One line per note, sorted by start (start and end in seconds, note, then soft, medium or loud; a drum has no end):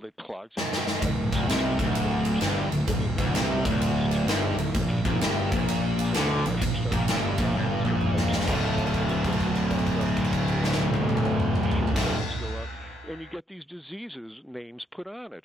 0.57 snare medium
0.73 snare medium
0.87 snare medium
1.02 1.30 D1 medium
1.02 1.26 D2 medium
1.02 kick medium
1.02 ride loud
1.32 1.48 D1 medium
1.32 1.48 D2 medium
1.32 kick loud
1.32 ride medium
1.48 1.77 C2 medium
1.48 1.78 C3 loud
1.48 snare loud
1.48 ride medium
1.79 2.38 D1 medium
1.79 2.41 D2 loud
1.79 kick medium
1.79 ride medium
1.95 ride medium
2.25 ride medium
2.41 2.70 G1 loud
2.41 2.70 G2 loud
2.41 snare medium
2.41 ride medium
2.70 2.87 D1 medium
2.70 2.84 D2 medium
2.70 ride medium
2.87 3.16 D1 medium
2.87 3.12 D2 medium
2.87 kick medium
2.87 ride loud
3.18 3.33 D1 medium
3.18 3.35 D2 loud
3.18 kick medium
3.18 ride medium
3.34 3.63 C2 medium
3.34 3.65 C3 loud
3.34 snare loud
3.34 ride medium
3.65 4.24 D1 medium
3.65 4.28 D2 loud
3.65 kick medium
3.65 ride medium
3.81 ride medium
4.11 ride medium
4.26 4.55 G1 medium
4.26 4.58 G2 loud
4.26 snare loud
4.26 ride medium
4.56 4.72 D1 medium
4.56 4.71 D2 medium
4.56 ride medium
4.75 5.03 A#1 medium
4.75 5.00 A#2 medium
4.75 kick medium
4.75 ride medium
5.05 5.20 A#1 loud
5.05 5.20 A#2 loud
5.05 kick medium
5.05 ride medium
5.21 5.50 G1 medium
5.21 5.51 G2 medium
5.21 snare loud
5.21 ride medium
5.51 6.11 A#1 medium
5.51 6.14 A#2 loud
5.51 kick loud
5.51 ride medium
5.68 ride medium
5.99 ride medium
6.14 6.43 D2 medium
6.14 6.44 D3 loud
6.14 snare loud
6.14 ride loud
6.45 6.61 A#1 medium
6.45 6.58 A#2 medium
6.45 ride medium
6.61 6.90 A#1 medium
6.61 6.86 A#2 medium
6.61 kick medium
6.61 ride loud
6.92 7.07 A#1 loud
6.92 7.07 A#2 medium
6.92 kick loud
6.92 ride medium
7.07 7.37 G1 medium
7.07 7.37 G2 medium
7.07 snare loud
7.07 ride medium
7.38 7.54 A#1 medium
7.38 7.54 A#2 loud
7.38 kick loud
7.38 ride medium
7.55 7.83 G1 medium
7.55 7.84 G2 loud
7.55 high tom medium
7.84 8.44 A#1 loud
7.84 8.45 A#2 loud
7.84 mid tom medium
8.01 mid tom medium
8.17 snare medium
8.32 snare medium
8.40 snare medium
8.46 11.85 D1 medium
8.46 11.93 D2 medium
8.46 11.95 A2 medium
8.46 11.96 D3 medium
8.46 11.96 A3 loud
8.46 kick loud
8.46 crash medium
8.50 11.97 F4 loud
8.78 kick medium
8.78 crash soft
8.87 crash soft
8.94 kick medium
8.94 crash soft
9.09 crash soft
9.24 kick medium
9.24 crash soft
9.32 crash medium
9.40 kick medium
9.40 crash soft
9.55 crash medium
9.71 kick medium
9.71 crash soft
9.79 crash soft
9.86 kick medium
9.86 crash soft
10.01 crash soft
10.17 kick medium
10.17 crash soft
10.25 crash medium
10.33 kick medium
10.33 crash medium
10.48 crash soft
10.64 snare medium
10.72 snare medium
10.79 high tom medium
10.94 high tom medium
11.09 high tom medium
11.17 mid tom loud
11.25 mid tom medium
11.40 mid tom medium
11.55 mid tom loud
11.63 mid tom medium
11.71 floor tom loud
11.87 floor tom loud
11.93 12.12 D1 medium
11.93 12.12 D2 medium
11.93 12.13 A2 medium
11.93 12.13 D3 medium
11.93 12.14 A3 loud
11.93 kick loud
11.93 crash loud
11.97 12.14 F4 medium
11.97 snare loud